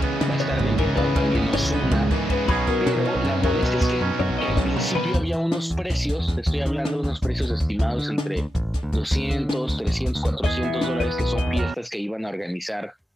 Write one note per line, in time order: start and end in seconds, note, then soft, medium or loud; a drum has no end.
0.00 0.21 C#3 medium
0.00 0.77 C#3 medium
0.00 0.20 C#3 medium
0.00 0.78 E3 loud
0.00 0.79 G#3 medium
0.00 0.41 B3 medium
0.00 0.78 C#4 loud
0.00 0.40 B4 medium
0.00 kick medium
0.00 ride medium
0.21 0.30 C#3 medium
0.21 0.77 E3 medium
0.21 snare loud
0.21 ride medium
0.32 0.40 C#3 medium
0.40 0.97 B3 medium
0.40 0.78 C#5 medium
0.40 ride medium
0.51 0.58 C#2 medium
0.59 0.86 G#1 loud
0.59 1.14 G#2 medium
0.59 ride loud
0.78 0.95 C#3 medium
0.78 1.52 E3 medium
0.78 0.97 E3 medium
0.78 0.98 G#3 medium
0.78 1.00 C#4 medium
0.78 0.97 A#4 medium
0.78 kick medium
0.78 ride medium
0.87 0.96 C#3 medium
0.96 1.15 C#3 medium
0.96 1.15 C#3 loud
0.96 1.15 E3 medium
0.96 1.17 G#3 medium
0.96 1.19 B3 medium
0.96 1.18 C#4 medium
0.96 1.35 B4 medium
0.96 kick medium
0.96 ride medium
1.15 1.34 C#3 loud
1.15 2.10 C#3 medium
1.15 1.54 C#3 medium
1.15 2.10 E3 loud
1.15 2.13 G#3 loud
1.15 2.14 C#4 loud
1.15 kick loud
1.15 ride loud
1.35 1.44 G#1 medium
1.35 1.74 B3 medium
1.35 kick medium
1.35 ride medium
1.53 1.62 G#1 medium
1.53 2.10 E3 medium
1.53 1.73 C#5 medium
1.53 snare loud
1.53 ride medium
1.63 1.72 C#2 loud
1.72 2.31 B3 medium
1.72 1.92 D#5 medium
1.72 kick medium
1.72 snare soft
1.72 ride medium
1.82 1.91 B1 medium
1.91 2.10 C#2 loud
1.91 2.47 G#2 medium
1.91 2.11 C#5 medium
1.91 kick loud
1.91 ride loud
2.11 2.29 C#3 medium
2.11 2.49 E3 medium
2.11 2.30 E3 medium
2.11 2.31 G#3 medium
2.11 2.29 C#4 medium
2.11 2.31 A#4 medium
2.11 kick medium
2.11 snare soft
2.11 ride medium
2.30 2.48 C#3 medium
2.30 2.49 E3 medium
2.30 2.51 G#3 medium
2.30 2.49 B3 medium
2.30 2.52 C#4 medium
2.30 2.47 B4 medium
2.30 kick medium
2.30 ride medium
2.48 2.66 B1 loud
2.48 3.24 B2 medium
2.48 3.43 B2 medium
2.48 2.86 F#3 medium
2.48 3.46 F#3 loud
2.48 3.44 B3 loud
2.48 2.67 C#4 medium
2.48 4.05 D#4 medium
2.48 3.43 D#4 loud
2.48 4.24 G#4 medium
2.48 2.68 B4 medium
2.48 kick loud
2.48 crash loud
2.67 2.86 B2 medium
2.67 3.06 C#4 medium
2.67 3.05 A#4 medium
2.67 kick medium
2.67 snare soft
2.67 ride medium
2.86 2.96 B2 medium
2.86 3.44 F#3 medium
2.86 snare loud
2.86 ride loud
2.96 3.05 B2 medium
3.05 3.63 C#4 medium
3.05 3.44 C#5 medium
3.05 ride medium
3.15 3.24 B1 medium
3.25 3.52 F#2 loud
3.25 3.80 F#2 medium
3.25 ride medium
3.43 4.20 F#3 medium
3.43 3.63 F#3 medium
3.43 3.64 B3 medium
3.43 3.65 D#4 medium
3.43 3.63 A#4 medium
3.43 kick medium
3.43 ride medium
3.47 3.61 B2 medium
3.53 3.62 B2 medium
3.62 3.80 B2 medium
3.62 3.81 B2 loud
3.62 3.82 F#3 medium
3.62 3.83 B3 medium
3.62 3.81 C#4 medium
3.62 3.84 D#4 medium
3.62 4.01 B4 medium
3.62 kick medium
3.62 ride medium
3.81 3.99 B2 loud
3.81 4.75 B2 medium
3.81 4.57 B2 medium
3.81 4.76 F#3 medium
3.81 4.76 B3 medium
3.81 4.77 D#4 loud
3.81 kick loud
3.81 ride medium
4.01 4.10 F#2 medium
4.01 4.39 C#4 medium
4.01 high tom medium
4.20 4.28 F#2 loud
4.20 5.13 F#3 medium
4.20 4.38 C#5 medium
4.20 high tom medium
4.29 4.38 B1 loud
4.38 5.13 C#4 medium
4.38 4.57 D#5 medium
4.48 4.56 G#1 medium
4.57 4.75 B1 loud
4.57 4.76 B2 medium
4.57 4.76 C#5 medium
4.57 kick loud
4.57 snare medium
4.76 4.95 B2 medium
4.76 4.95 C#3 medium
4.76 4.95 F#3 medium
4.76 4.96 B3 medium
4.76 4.95 D#4 medium
4.76 4.95 A#4 medium
4.76 floor tom loud
4.95 5.15 B2 medium
4.95 5.15 D#3 medium
4.95 5.15 F#3 medium
4.95 5.14 B3 medium
4.95 5.14 D#4 medium
4.95 5.14 B4 medium
4.95 floor tom medium
5.14 5.32 E2 medium
5.14 kick loud
5.14 closed hi-hat medium
5.33 5.69 E3 medium
5.33 closed hi-hat medium
5.52 snare medium
5.52 closed hi-hat medium
5.70 5.80 E2 medium
5.70 kick medium
5.70 closed hi-hat medium
5.90 6.08 B1 medium
5.90 kick loud
5.90 snare soft
5.90 closed hi-hat medium
6.09 kick medium
6.09 snare soft
6.09 closed hi-hat medium
6.19 6.27 E2 medium
6.28 6.37 E2 medium
6.28 kick medium
6.28 snare soft
6.28 closed hi-hat medium
6.46 6.65 D#2 medium
6.46 kick medium
6.46 closed hi-hat medium
6.66 7.02 D#3 medium
6.66 kick medium
6.66 closed hi-hat medium
6.85 snare loud
6.85 closed hi-hat medium
7.03 7.13 D#2 medium
7.03 kick medium
7.03 snare soft
7.03 closed hi-hat medium
7.22 7.40 A#1 medium
7.22 kick medium
7.22 closed hi-hat medium
7.41 kick medium
7.41 snare soft
7.41 closed hi-hat medium
7.50 7.60 D#2 medium
7.60 7.69 D#2 medium
7.60 kick medium
7.60 closed hi-hat medium
7.79 7.97 D2 medium
7.79 kick loud
7.79 closed hi-hat medium
7.98 8.34 D3 medium
7.98 closed hi-hat medium
8.18 snare loud
8.18 closed hi-hat medium
8.36 8.45 D2 medium
8.36 kick medium
8.36 snare soft
8.36 closed hi-hat medium
8.55 8.73 A1 medium
8.55 kick medium
8.55 closed hi-hat medium
8.74 kick medium
8.74 snare soft
8.74 closed hi-hat medium
8.83 8.92 D2 medium
8.92 9.02 D2 medium
8.92 kick medium
8.92 closed hi-hat medium
9.11 9.29 D2 medium
9.11 kick medium
9.11 closed hi-hat medium
9.30 9.66 D3 medium
9.30 kick medium
9.30 closed hi-hat medium
9.49 snare loud
9.49 closed hi-hat medium
9.68 9.77 D2 medium
9.68 kick medium
9.68 snare soft
9.68 closed hi-hat medium
9.87 10.05 A1 medium
9.87 kick loud
9.87 closed hi-hat medium
10.06 kick medium
10.06 closed hi-hat medium
10.15 10.24 D2 medium
10.24 10.34 D2 medium
10.24 kick medium
10.24 closed hi-hat medium
10.43 10.62 E2 medium
10.43 11.74 E2 medium
10.43 10.83 G#4 medium
10.43 10.62 D#5 medium
10.43 kick loud
10.43 closed hi-hat medium
10.62 10.98 E3 medium
10.62 11.02 B3 medium
10.62 11.01 E5 medium
10.62 closed hi-hat soft
10.81 11.74 E3 medium
10.81 11.59 B4 soft
10.81 snare loud
10.81 closed hi-hat medium
11.00 11.09 E2 medium
11.00 11.74 B3 medium
11.00 11.38 B4 medium
11.00 kick medium
11.00 snare soft
11.00 closed hi-hat medium
11.19 11.37 B1 medium
11.19 kick medium
11.19 closed hi-hat medium
11.38 11.74 B2 medium
11.38 11.56 D#5 medium
11.38 kick medium
11.38 closed hi-hat medium
11.47 11.56 E2 medium
11.56 11.66 E2 medium
11.56 11.74 A#4 soft
11.56 11.74 C#5 medium
11.56 kick medium
11.56 closed hi-hat medium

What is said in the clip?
va a estar de invitado también Osuna. Pero la molestia es que, que al principio había unos precios, te estoy hablando de unos precios estimados entre 200, 300, 400 dólares, que son fiestas que iban a organizar,